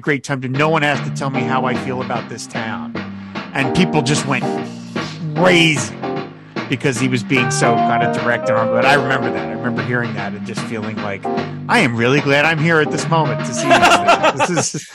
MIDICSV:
0, 0, Header, 1, 7, 480
1, 0, Start_track
1, 0, Key_signature, -3, "minor"
1, 0, Tempo, 401338
1, 652, Time_signature, 4, 2, 24, 8
1, 17104, End_track
2, 0, Start_track
2, 0, Title_t, "Vibraphone"
2, 0, Program_c, 0, 11
2, 8854, Note_on_c, 0, 79, 64
2, 9150, Note_off_c, 0, 79, 0
2, 9150, Note_on_c, 0, 77, 89
2, 9618, Note_on_c, 0, 75, 84
2, 9629, Note_off_c, 0, 77, 0
2, 10085, Note_on_c, 0, 72, 88
2, 10103, Note_off_c, 0, 75, 0
2, 10576, Note_off_c, 0, 72, 0
2, 15863, Note_on_c, 0, 75, 68
2, 16223, Note_on_c, 0, 76, 54
2, 16232, Note_off_c, 0, 75, 0
2, 16323, Note_off_c, 0, 76, 0
2, 16341, Note_on_c, 0, 77, 81
2, 16822, Note_off_c, 0, 77, 0
2, 16827, Note_on_c, 0, 79, 79
2, 16989, Note_off_c, 0, 79, 0
2, 16991, Note_on_c, 0, 75, 75
2, 17104, Note_off_c, 0, 75, 0
2, 17104, End_track
3, 0, Start_track
3, 0, Title_t, "Alto saxophone"
3, 0, Program_c, 1, 65
3, 8809, Note_on_c, 1, 67, 78
3, 9097, Note_off_c, 1, 67, 0
3, 9125, Note_on_c, 1, 65, 72
3, 9569, Note_off_c, 1, 65, 0
3, 9599, Note_on_c, 1, 63, 73
3, 10046, Note_off_c, 1, 63, 0
3, 10077, Note_on_c, 1, 60, 65
3, 10525, Note_off_c, 1, 60, 0
3, 10546, Note_on_c, 1, 58, 63
3, 11159, Note_off_c, 1, 58, 0
3, 15822, Note_on_c, 1, 63, 51
3, 16175, Note_off_c, 1, 63, 0
3, 16222, Note_on_c, 1, 64, 47
3, 16310, Note_off_c, 1, 64, 0
3, 16317, Note_on_c, 1, 65, 71
3, 16763, Note_off_c, 1, 65, 0
3, 16805, Note_on_c, 1, 67, 66
3, 16962, Note_off_c, 1, 67, 0
3, 16977, Note_on_c, 1, 63, 63
3, 17104, Note_off_c, 1, 63, 0
3, 17104, End_track
4, 0, Start_track
4, 0, Title_t, "Upright piano"
4, 0, Program_c, 2, 0
4, 1611, Note_on_c, 2, 63, 38
4, 1612, Note_on_c, 2, 58, 47
4, 1616, Note_on_c, 2, 62, 37
4, 1624, Note_on_c, 2, 67, 53
4, 2339, Note_off_c, 2, 58, 0
4, 2339, Note_off_c, 2, 63, 0
4, 2341, Note_off_c, 2, 62, 0
4, 2345, Note_off_c, 2, 67, 0
4, 4337, Note_on_c, 2, 58, 58
4, 4346, Note_on_c, 2, 62, 48
4, 4347, Note_on_c, 2, 63, 55
4, 4354, Note_on_c, 2, 67, 60
4, 4949, Note_off_c, 2, 58, 0
4, 4953, Note_off_c, 2, 62, 0
4, 4953, Note_off_c, 2, 63, 0
4, 4957, Note_off_c, 2, 67, 0
4, 5281, Note_on_c, 2, 58, 60
4, 5290, Note_on_c, 2, 62, 58
4, 5293, Note_on_c, 2, 63, 52
4, 5298, Note_on_c, 2, 67, 66
4, 5438, Note_off_c, 2, 58, 0
4, 5442, Note_off_c, 2, 62, 0
4, 5443, Note_off_c, 2, 63, 0
4, 5446, Note_off_c, 2, 67, 0
4, 6417, Note_on_c, 2, 60, 52
4, 6427, Note_on_c, 2, 62, 51
4, 6429, Note_on_c, 2, 65, 44
4, 6435, Note_on_c, 2, 67, 56
4, 6693, Note_off_c, 2, 60, 0
4, 6697, Note_off_c, 2, 62, 0
4, 6699, Note_off_c, 2, 65, 0
4, 6702, Note_off_c, 2, 67, 0
4, 7203, Note_on_c, 2, 60, 50
4, 7204, Note_on_c, 2, 62, 45
4, 7205, Note_on_c, 2, 65, 42
4, 7211, Note_on_c, 2, 67, 52
4, 7358, Note_off_c, 2, 60, 0
4, 7359, Note_off_c, 2, 62, 0
4, 7360, Note_off_c, 2, 65, 0
4, 7363, Note_off_c, 2, 67, 0
4, 9110, Note_on_c, 2, 58, 52
4, 9112, Note_on_c, 2, 62, 45
4, 9113, Note_on_c, 2, 63, 50
4, 9123, Note_on_c, 2, 67, 62
4, 9272, Note_off_c, 2, 58, 0
4, 9272, Note_off_c, 2, 62, 0
4, 9273, Note_off_c, 2, 63, 0
4, 9278, Note_off_c, 2, 67, 0
4, 9588, Note_on_c, 2, 58, 49
4, 9595, Note_on_c, 2, 63, 48
4, 9598, Note_on_c, 2, 62, 44
4, 9598, Note_on_c, 2, 70, 55
4, 9750, Note_off_c, 2, 58, 0
4, 9754, Note_off_c, 2, 63, 0
4, 9755, Note_off_c, 2, 62, 0
4, 9755, Note_off_c, 2, 70, 0
4, 10549, Note_on_c, 2, 60, 65
4, 10550, Note_on_c, 2, 61, 56
4, 10554, Note_on_c, 2, 65, 54
4, 10557, Note_on_c, 2, 68, 70
4, 11003, Note_off_c, 2, 60, 0
4, 11004, Note_off_c, 2, 61, 0
4, 11006, Note_off_c, 2, 65, 0
4, 11007, Note_off_c, 2, 68, 0
4, 11033, Note_on_c, 2, 58, 46
4, 11037, Note_on_c, 2, 61, 44
4, 11037, Note_on_c, 2, 64, 42
4, 11044, Note_on_c, 2, 67, 56
4, 11654, Note_off_c, 2, 58, 0
4, 11656, Note_off_c, 2, 61, 0
4, 11656, Note_off_c, 2, 64, 0
4, 11660, Note_off_c, 2, 67, 0
4, 13444, Note_on_c, 2, 58, 49
4, 13449, Note_on_c, 2, 60, 46
4, 13452, Note_on_c, 2, 65, 46
4, 13452, Note_on_c, 2, 67, 58
4, 13596, Note_off_c, 2, 58, 0
4, 13599, Note_off_c, 2, 60, 0
4, 13600, Note_off_c, 2, 65, 0
4, 13601, Note_off_c, 2, 67, 0
4, 15368, Note_on_c, 2, 60, 46
4, 15369, Note_on_c, 2, 62, 43
4, 15372, Note_on_c, 2, 56, 48
4, 15379, Note_on_c, 2, 67, 45
4, 15518, Note_off_c, 2, 60, 0
4, 15518, Note_off_c, 2, 62, 0
4, 15520, Note_off_c, 2, 56, 0
4, 15523, Note_off_c, 2, 67, 0
4, 17104, End_track
5, 0, Start_track
5, 0, Title_t, "Upright bass"
5, 0, Program_c, 3, 32
5, 644, Note_on_c, 3, 43, 70
5, 933, Note_off_c, 3, 43, 0
5, 1123, Note_on_c, 3, 38, 61
5, 1588, Note_off_c, 3, 38, 0
5, 1595, Note_on_c, 3, 39, 72
5, 2070, Note_off_c, 3, 39, 0
5, 2083, Note_on_c, 3, 43, 77
5, 2554, Note_off_c, 3, 43, 0
5, 2561, Note_on_c, 3, 48, 74
5, 3033, Note_off_c, 3, 48, 0
5, 3043, Note_on_c, 3, 46, 64
5, 3514, Note_off_c, 3, 46, 0
5, 3519, Note_on_c, 3, 43, 73
5, 3993, Note_off_c, 3, 43, 0
5, 4004, Note_on_c, 3, 41, 78
5, 4295, Note_off_c, 3, 41, 0
5, 4489, Note_on_c, 3, 39, 75
5, 4954, Note_off_c, 3, 39, 0
5, 4961, Note_on_c, 3, 36, 78
5, 5434, Note_off_c, 3, 36, 0
5, 5447, Note_on_c, 3, 34, 72
5, 5917, Note_off_c, 3, 34, 0
5, 5927, Note_on_c, 3, 32, 81
5, 6397, Note_off_c, 3, 32, 0
5, 6409, Note_on_c, 3, 31, 71
5, 6878, Note_off_c, 3, 31, 0
5, 6883, Note_on_c, 3, 29, 74
5, 7354, Note_off_c, 3, 29, 0
5, 7371, Note_on_c, 3, 32, 69
5, 7838, Note_off_c, 3, 32, 0
5, 7846, Note_on_c, 3, 34, 74
5, 8316, Note_off_c, 3, 34, 0
5, 8323, Note_on_c, 3, 36, 71
5, 8791, Note_off_c, 3, 36, 0
5, 8798, Note_on_c, 3, 38, 74
5, 9272, Note_off_c, 3, 38, 0
5, 9285, Note_on_c, 3, 39, 78
5, 9755, Note_off_c, 3, 39, 0
5, 9762, Note_on_c, 3, 36, 83
5, 10233, Note_off_c, 3, 36, 0
5, 10240, Note_on_c, 3, 34, 74
5, 10712, Note_off_c, 3, 34, 0
5, 10725, Note_on_c, 3, 41, 73
5, 11191, Note_off_c, 3, 41, 0
5, 11198, Note_on_c, 3, 39, 72
5, 11670, Note_off_c, 3, 39, 0
5, 11682, Note_on_c, 3, 37, 80
5, 12152, Note_off_c, 3, 37, 0
5, 12160, Note_on_c, 3, 36, 69
5, 12631, Note_off_c, 3, 36, 0
5, 12643, Note_on_c, 3, 34, 73
5, 13112, Note_off_c, 3, 34, 0
5, 13118, Note_on_c, 3, 32, 75
5, 13589, Note_off_c, 3, 32, 0
5, 13597, Note_on_c, 3, 31, 87
5, 14069, Note_off_c, 3, 31, 0
5, 14074, Note_on_c, 3, 29, 76
5, 14547, Note_off_c, 3, 29, 0
5, 14561, Note_on_c, 3, 32, 67
5, 15028, Note_off_c, 3, 32, 0
5, 15035, Note_on_c, 3, 34, 74
5, 15507, Note_off_c, 3, 34, 0
5, 15525, Note_on_c, 3, 38, 82
5, 15992, Note_off_c, 3, 38, 0
5, 16006, Note_on_c, 3, 39, 73
5, 16293, Note_off_c, 3, 39, 0
5, 16482, Note_on_c, 3, 43, 69
5, 16951, Note_off_c, 3, 43, 0
5, 16958, Note_on_c, 3, 41, 75
5, 17104, Note_off_c, 3, 41, 0
5, 17104, End_track
6, 0, Start_track
6, 0, Title_t, "Muted upright bass strokes"
6, 961, Note_on_c, 9, 29, 33
6, 1080, Note_off_c, 9, 29, 0
6, 4320, Note_on_c, 9, 29, 33
6, 4439, Note_off_c, 9, 29, 0
6, 16312, Note_on_c, 9, 29, 34
6, 16431, Note_off_c, 9, 29, 0
6, 17104, End_track
7, 0, Start_track
7, 0, Title_t, "Drums"
7, 646, Note_on_c, 9, 36, 18
7, 648, Note_on_c, 9, 25, 41
7, 648, Note_on_c, 9, 38, 30
7, 765, Note_off_c, 9, 36, 0
7, 768, Note_off_c, 9, 38, 0
7, 1124, Note_on_c, 9, 36, 20
7, 1125, Note_on_c, 9, 38, 44
7, 1125, Note_on_c, 9, 44, 47
7, 1244, Note_off_c, 9, 36, 0
7, 1245, Note_off_c, 9, 38, 0
7, 1245, Note_off_c, 9, 44, 0
7, 1602, Note_off_c, 9, 25, 0
7, 1602, Note_on_c, 9, 25, 39
7, 1602, Note_on_c, 9, 38, 35
7, 1604, Note_on_c, 9, 36, 19
7, 1722, Note_off_c, 9, 38, 0
7, 1724, Note_off_c, 9, 36, 0
7, 2084, Note_on_c, 9, 36, 20
7, 2084, Note_on_c, 9, 38, 40
7, 2084, Note_on_c, 9, 44, 49
7, 2203, Note_off_c, 9, 38, 0
7, 2203, Note_off_c, 9, 44, 0
7, 2204, Note_off_c, 9, 36, 0
7, 2396, Note_on_c, 9, 38, 33
7, 2516, Note_off_c, 9, 38, 0
7, 2565, Note_on_c, 9, 36, 15
7, 2568, Note_off_c, 9, 25, 0
7, 2568, Note_on_c, 9, 25, 43
7, 2568, Note_on_c, 9, 38, 34
7, 2685, Note_off_c, 9, 36, 0
7, 2687, Note_off_c, 9, 38, 0
7, 3046, Note_on_c, 9, 36, 14
7, 3046, Note_on_c, 9, 38, 45
7, 3046, Note_on_c, 9, 44, 41
7, 3165, Note_off_c, 9, 36, 0
7, 3165, Note_off_c, 9, 38, 0
7, 3165, Note_off_c, 9, 44, 0
7, 3527, Note_on_c, 9, 36, 19
7, 3531, Note_off_c, 9, 25, 0
7, 3531, Note_on_c, 9, 25, 40
7, 3531, Note_on_c, 9, 38, 36
7, 3646, Note_off_c, 9, 36, 0
7, 3651, Note_off_c, 9, 38, 0
7, 4006, Note_on_c, 9, 38, 41
7, 4006, Note_on_c, 9, 44, 45
7, 4008, Note_on_c, 9, 36, 15
7, 4126, Note_off_c, 9, 38, 0
7, 4126, Note_off_c, 9, 44, 0
7, 4128, Note_off_c, 9, 36, 0
7, 4313, Note_on_c, 9, 38, 28
7, 4433, Note_off_c, 9, 38, 0
7, 4489, Note_on_c, 9, 36, 16
7, 4490, Note_off_c, 9, 25, 0
7, 4490, Note_on_c, 9, 25, 40
7, 4490, Note_on_c, 9, 38, 34
7, 4608, Note_off_c, 9, 36, 0
7, 4610, Note_off_c, 9, 38, 0
7, 4969, Note_on_c, 9, 36, 17
7, 4972, Note_on_c, 9, 38, 47
7, 4972, Note_on_c, 9, 44, 55
7, 5089, Note_off_c, 9, 36, 0
7, 5091, Note_off_c, 9, 38, 0
7, 5091, Note_off_c, 9, 44, 0
7, 5277, Note_on_c, 9, 36, 38
7, 5279, Note_on_c, 9, 38, 31
7, 5397, Note_off_c, 9, 36, 0
7, 5398, Note_off_c, 9, 38, 0
7, 5453, Note_on_c, 9, 36, 15
7, 5462, Note_off_c, 9, 25, 0
7, 5462, Note_on_c, 9, 25, 37
7, 5462, Note_on_c, 9, 38, 32
7, 5572, Note_off_c, 9, 36, 0
7, 5581, Note_off_c, 9, 38, 0
7, 5927, Note_on_c, 9, 38, 49
7, 5927, Note_on_c, 9, 44, 43
7, 5931, Note_on_c, 9, 36, 21
7, 6047, Note_off_c, 9, 38, 0
7, 6047, Note_off_c, 9, 44, 0
7, 6050, Note_off_c, 9, 36, 0
7, 6406, Note_off_c, 9, 25, 0
7, 6406, Note_on_c, 9, 25, 36
7, 6406, Note_on_c, 9, 38, 37
7, 6409, Note_on_c, 9, 36, 19
7, 6526, Note_off_c, 9, 38, 0
7, 6529, Note_off_c, 9, 36, 0
7, 6889, Note_on_c, 9, 36, 20
7, 6890, Note_on_c, 9, 38, 50
7, 6890, Note_on_c, 9, 44, 52
7, 7008, Note_off_c, 9, 36, 0
7, 7010, Note_off_c, 9, 38, 0
7, 7010, Note_off_c, 9, 44, 0
7, 7206, Note_on_c, 9, 38, 28
7, 7325, Note_off_c, 9, 38, 0
7, 7367, Note_off_c, 9, 25, 0
7, 7367, Note_on_c, 9, 25, 39
7, 7367, Note_on_c, 9, 38, 35
7, 7368, Note_on_c, 9, 36, 14
7, 7487, Note_off_c, 9, 38, 0
7, 7488, Note_off_c, 9, 36, 0
7, 7846, Note_on_c, 9, 36, 13
7, 7848, Note_on_c, 9, 38, 45
7, 7848, Note_on_c, 9, 44, 46
7, 7966, Note_off_c, 9, 36, 0
7, 7967, Note_off_c, 9, 38, 0
7, 7967, Note_off_c, 9, 44, 0
7, 8321, Note_off_c, 9, 25, 0
7, 8321, Note_on_c, 9, 25, 42
7, 8321, Note_on_c, 9, 38, 40
7, 8325, Note_on_c, 9, 36, 24
7, 8441, Note_off_c, 9, 38, 0
7, 8444, Note_off_c, 9, 36, 0
7, 8805, Note_on_c, 9, 36, 21
7, 8806, Note_on_c, 9, 38, 50
7, 8806, Note_on_c, 9, 44, 47
7, 8925, Note_off_c, 9, 36, 0
7, 8925, Note_off_c, 9, 38, 0
7, 8925, Note_off_c, 9, 44, 0
7, 9115, Note_on_c, 9, 38, 31
7, 9235, Note_off_c, 9, 38, 0
7, 9285, Note_on_c, 9, 36, 22
7, 9289, Note_off_c, 9, 25, 0
7, 9289, Note_on_c, 9, 25, 41
7, 9289, Note_on_c, 9, 38, 34
7, 9405, Note_off_c, 9, 36, 0
7, 9409, Note_off_c, 9, 38, 0
7, 9592, Note_on_c, 9, 36, 58
7, 9711, Note_off_c, 9, 36, 0
7, 9766, Note_on_c, 9, 36, 19
7, 9769, Note_on_c, 9, 38, 47
7, 9769, Note_on_c, 9, 44, 49
7, 9885, Note_off_c, 9, 36, 0
7, 9888, Note_off_c, 9, 38, 0
7, 9888, Note_off_c, 9, 44, 0
7, 10245, Note_on_c, 9, 36, 24
7, 10247, Note_off_c, 9, 25, 0
7, 10247, Note_on_c, 9, 25, 40
7, 10247, Note_on_c, 9, 38, 37
7, 10364, Note_off_c, 9, 36, 0
7, 10367, Note_off_c, 9, 38, 0
7, 10547, Note_on_c, 9, 38, 67
7, 10547, Note_on_c, 9, 51, 52
7, 10666, Note_off_c, 9, 38, 0
7, 10666, Note_off_c, 9, 51, 0
7, 10719, Note_on_c, 9, 44, 46
7, 10839, Note_off_c, 9, 44, 0
7, 11029, Note_on_c, 9, 38, 32
7, 11149, Note_off_c, 9, 38, 0
7, 11200, Note_off_c, 9, 25, 0
7, 11200, Note_on_c, 9, 25, 43
7, 11200, Note_on_c, 9, 38, 38
7, 11201, Note_on_c, 9, 36, 21
7, 11320, Note_off_c, 9, 38, 0
7, 11321, Note_off_c, 9, 36, 0
7, 11683, Note_on_c, 9, 36, 16
7, 11689, Note_on_c, 9, 38, 45
7, 11689, Note_on_c, 9, 44, 47
7, 11803, Note_off_c, 9, 36, 0
7, 11808, Note_off_c, 9, 38, 0
7, 11808, Note_off_c, 9, 44, 0
7, 12000, Note_on_c, 9, 38, 28
7, 12120, Note_off_c, 9, 38, 0
7, 12165, Note_on_c, 9, 36, 17
7, 12168, Note_off_c, 9, 25, 0
7, 12168, Note_on_c, 9, 25, 45
7, 12168, Note_on_c, 9, 38, 38
7, 12284, Note_off_c, 9, 36, 0
7, 12287, Note_off_c, 9, 38, 0
7, 12642, Note_on_c, 9, 36, 22
7, 12642, Note_on_c, 9, 38, 47
7, 12642, Note_on_c, 9, 44, 46
7, 12762, Note_off_c, 9, 36, 0
7, 12762, Note_off_c, 9, 38, 0
7, 12762, Note_off_c, 9, 44, 0
7, 12942, Note_on_c, 9, 38, 30
7, 13062, Note_off_c, 9, 38, 0
7, 13119, Note_off_c, 9, 25, 0
7, 13119, Note_on_c, 9, 25, 46
7, 13119, Note_on_c, 9, 38, 38
7, 13122, Note_on_c, 9, 36, 19
7, 13239, Note_off_c, 9, 38, 0
7, 13241, Note_off_c, 9, 36, 0
7, 13600, Note_on_c, 9, 38, 43
7, 13600, Note_on_c, 9, 44, 46
7, 13601, Note_on_c, 9, 36, 18
7, 13720, Note_off_c, 9, 38, 0
7, 13720, Note_off_c, 9, 44, 0
7, 13721, Note_off_c, 9, 36, 0
7, 14077, Note_off_c, 9, 25, 0
7, 14077, Note_on_c, 9, 25, 38
7, 14077, Note_on_c, 9, 38, 35
7, 14079, Note_on_c, 9, 36, 18
7, 14196, Note_off_c, 9, 38, 0
7, 14199, Note_off_c, 9, 36, 0
7, 14559, Note_on_c, 9, 38, 50
7, 14559, Note_on_c, 9, 44, 45
7, 14560, Note_on_c, 9, 36, 23
7, 14679, Note_off_c, 9, 38, 0
7, 14679, Note_off_c, 9, 44, 0
7, 14680, Note_off_c, 9, 36, 0
7, 14870, Note_on_c, 9, 38, 42
7, 14989, Note_off_c, 9, 38, 0
7, 15037, Note_off_c, 9, 25, 0
7, 15037, Note_on_c, 9, 25, 39
7, 15037, Note_on_c, 9, 38, 36
7, 15039, Note_on_c, 9, 36, 16
7, 15156, Note_off_c, 9, 38, 0
7, 15159, Note_off_c, 9, 36, 0
7, 15523, Note_on_c, 9, 36, 22
7, 15526, Note_on_c, 9, 38, 48
7, 15526, Note_on_c, 9, 44, 38
7, 15643, Note_off_c, 9, 36, 0
7, 15646, Note_off_c, 9, 38, 0
7, 15646, Note_off_c, 9, 44, 0
7, 15839, Note_on_c, 9, 38, 31
7, 15959, Note_off_c, 9, 38, 0
7, 16008, Note_on_c, 9, 36, 20
7, 16013, Note_off_c, 9, 25, 0
7, 16013, Note_on_c, 9, 25, 42
7, 16013, Note_on_c, 9, 38, 38
7, 16127, Note_off_c, 9, 36, 0
7, 16133, Note_off_c, 9, 38, 0
7, 16485, Note_on_c, 9, 36, 21
7, 16488, Note_on_c, 9, 38, 51
7, 16488, Note_on_c, 9, 44, 40
7, 16604, Note_off_c, 9, 36, 0
7, 16608, Note_off_c, 9, 38, 0
7, 16608, Note_off_c, 9, 44, 0
7, 16798, Note_on_c, 9, 38, 30
7, 16917, Note_off_c, 9, 38, 0
7, 16966, Note_off_c, 9, 25, 0
7, 16966, Note_on_c, 9, 25, 51
7, 16966, Note_on_c, 9, 36, 17
7, 16966, Note_on_c, 9, 38, 34
7, 17086, Note_off_c, 9, 36, 0
7, 17086, Note_off_c, 9, 38, 0
7, 17104, Note_off_c, 9, 25, 0
7, 17104, End_track
0, 0, End_of_file